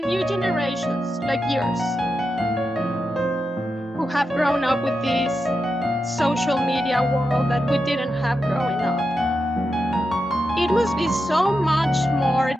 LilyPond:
<<
  \new Staff \with { instrumentName = "Grand piano" } { \time 3/4 \key bes \minor \tempo 4 = 157 des''8 ees''8 f''8 des''8 ees''4 | f''8 aes''8 bes''8 ges''8 aes''8 ges''8 | f''8 des''8 ees''4 c''4~ | c''2 des''8 ees''8 |
des''8 ees''8 f''8 des''8 ees''8 ges''8 | f''4 bes''8 ges''8 aes''8 ges''8 | f''4 ees''4 des''4~ | des''4 ees''8 ges''8 f''8 aes''8 |
ges''4. aes''8 bes''8 des'''8 | c'''8 aes''8 bes''8 des'''8 c'''4 | bes''4 ges''8 f''8 aes''4 | }
  \new Staff \with { instrumentName = "Grand piano" } { \time 3/4 \key bes \minor bes,4 <f bes des'>4 <f bes des'>4 | bes,4 <f bes des'>4 <f bes des'>4 | a,4 <f c' ees'>4 <f c' ees'>4 | a,4 <f c' ees'>4 <f c' ees'>4 |
bes,4 <f bes des'>4 <f bes des'>4 | bes,4 <f bes des'>4 <f bes des'>4 | des,4 <f bes des'>4 <f bes des'>4 | des,4 <f bes des'>4 <f bes des'>4 |
ees,4 <ges bes des'>4 <ges bes des'>4 | ees,4 <ges bes des'>4 <ges bes des'>4 | des,4 <f bes des'>4 <f bes des'>4 | }
>>